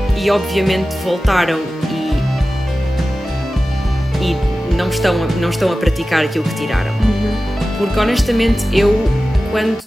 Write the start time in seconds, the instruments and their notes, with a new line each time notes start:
Already playing: overdriven electric guitar G4
0.07 upright bass D#2, overdriven electric guitar D#3 A#3 D#4 G4, twelve-string acoustic guitar G3, grand piano G4 A#4 D#5, fiddle A#4, kick, ride
0.36 overdriven electric guitar D#3 A#3 D#4, twelve-string acoustic guitar G4, ride, tambourine
0.41 overdriven electric guitar G4
0.52 grand piano G4 A#4 D#5, snare, tambourine
0.66 overdriven electric guitar D#3 A#3 D#4, twelve-string acoustic guitar G3, fiddle A#4, snare, ride, tambourine
0.70 overdriven electric guitar G4
0.95 overdriven electric guitar D#3 A#3 D#4 G4, ride, tambourine
1.10 grand piano G4 A#4 D5, muted overdriven electric guitar stroke, tambourine
1.22 upright bass D#3, twelve-string acoustic guitar G3 A#3 D#4 G4, fiddle C5, kick, ride, tambourine
1.40 overdriven electric guitar A#3 D#4 G4
1.50 overdriven electric guitar D#3, twelve-string acoustic guitar G4, fiddle A#4, ride, tambourine
1.55 overdriven electric guitar A#3 D#4 G4
1.68 muted overdriven electric guitar stroke, snare, tambourine
1.80 overdriven electric guitar D#3 A#3, twelve-string acoustic guitar G3, fiddle D5, snare, ride, tambourine
1.84 overdriven electric guitar D#4 G4
2.08 upright bass C2, overdriven electric guitar C3, grand piano E4 C5 D5, fiddle E5, kick, ride, tambourine
2.13 overdriven electric guitar E3 G3 C4 G4, twelve-string acoustic guitar D4
2.25 overdriven electric guitar G3 C4 G4, tambourine
2.38 upright bass C2, twelve-string acoustic guitar D4, fiddle D5, kick, ride, tambourine
2.42 overdriven electric guitar C3 E3 G3 C4 G4
2.54 tambourine
2.67 twelve-string acoustic guitar D4 G4, fiddle C5, ride, tambourine
2.71 overdriven electric guitar E3 G3 C4 G4
2.83 grand piano E4 C5 D5, snare, tambourine
2.97 overdriven electric guitar C3 E3 G3 C4 G4, twelve-string acoustic guitar D4, snare, ride, tambourine
3.24 upright bass C2, overdriven electric guitar E3 G3, twelve-string acoustic guitar D4, fiddle E5, ride, tambourine
3.29 overdriven electric guitar C4 G4
3.41 grand piano E4 C5 D5, muted overdriven electric guitar stroke, tambourine
3.53 upright bass C2, twelve-string acoustic guitar E3 G3, fiddle D5, kick, ride
3.58 twelve-string acoustic guitar D4 G4
3.71 overdriven electric guitar G3 C4 G4, tambourine
3.85 upright bass C2, overdriven electric guitar E3 G3 C4 G4, twelve-string acoustic guitar D4, kick, ride, tambourine
4.00 muted overdriven electric guitar stroke, snare
4.12 overdriven electric guitar C3 E3 G3 C4 G4, twelve-string acoustic guitar D4, fiddle A4, snare, ride, tambourine
4.43 upright bass A#1, overdriven electric guitar E3 G3 C4 G4, twelve-string acoustic guitar D4, kick, ride, tambourine
4.56 overdriven electric guitar G3 C4 G4
4.69 upright bass A1, overdriven electric guitar A2 E3 A3 C#4, grand piano E4, fiddle A4, kick, crash
4.73 grand piano A4 C#5, overdriven electric guitar A4
5.00 overdriven electric guitar E3 A3 C#4 A4, ride, tambourine
5.14 grand piano E4 A4 B4, snare, tambourine
5.27 overdriven electric guitar A2 E3 A3, fiddle A4, snare, ride, tambourine
5.31 overdriven electric guitar C#4 A4
5.57 overdriven electric guitar E3 A3 C#4 A4, ride, tambourine
5.70 grand piano E4 A4 C#5, muted overdriven electric guitar stroke, tambourine
5.84 upright bass A2, twelve-string acoustic guitar E3 A3, fiddle C#5, kick, ride, tambourine
5.89 twelve-string acoustic guitar C#4 A4
6.00 overdriven electric guitar A3 C#4 A4
6.12 overdriven electric guitar E3 A3, fiddle A4, ride, tambourine
6.16 overdriven electric guitar C#4 A4
6.29 muted overdriven electric guitar stroke, tambourine
6.40 fiddle C#5
6.44 overdriven electric guitar A2 E3 A3 C#4 A4, snare, ride, tambourine
6.73 upright bass A2, overdriven electric guitar E3 A3 C#4 A4, kick, ride, tambourine
6.88 overdriven electric guitar A3 C#4 A4, tambourine
7.00 upright bass G1, overdriven electric guitar G2 D3 G3, grand piano G4 A4 B4, fiddle D5, kick, ride
7.04 overdriven electric guitar B3 D4 G4, twelve-string acoustic guitar A4
7.31 overdriven electric guitar G3 B3 D4 G4, twelve-string acoustic guitar A4, ride, tambourine
7.46 grand piano G4 A4 B4, snare, tambourine
7.57 overdriven electric guitar G2, fiddle E5, ride, tambourine
7.61 overdriven electric guitar D3 G3 B3 D4 G4, twelve-string acoustic guitar A4, snare
7.89 upright bass G1, overdriven electric guitar G3 B3 D4 G4, twelve-string acoustic guitar A4, ride, tambourine
8.04 grand piano G4 A4 D5, muted overdriven electric guitar stroke, tambourine
8.15 fiddle D5, kick, ride, tambourine
8.19 upright bass G1, twelve-string acoustic guitar G3 B3 D4 A4
8.33 overdriven electric guitar G3 B3 D4 G4
8.48 upright bass G1, overdriven electric guitar G3 B3 D4 G4, twelve-string acoustic guitar A4, kick, ride, tambourine
8.62 muted overdriven electric guitar stroke, snare, tambourine
8.74 overdriven electric guitar G2 D3 G3 B3 D4, fiddle A4, snare, ride, tambourine
8.78 overdriven electric guitar G4, twelve-string acoustic guitar A4
9.05 upright bass C2, overdriven electric guitar G3 B3 D4 G4, twelve-string acoustic guitar A4, kick, ride, tambourine
9.20 overdriven electric guitar G3 B3 D4 G4, tambourine
9.31 upright bass D#2, overdriven electric guitar D#3 A#3 D#4 G4, twelve-string acoustic guitar G3, grand piano A#3 G4 D#5, fiddle A4, kick, ride
9.63 overdriven electric guitar D#3 A#3 D#4 G4, ride, tambourine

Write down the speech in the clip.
e obviamente voltaram e, e não, estão, não estão a praticar aquilo que tiraram. Uhum. Porque honestamente, eu quando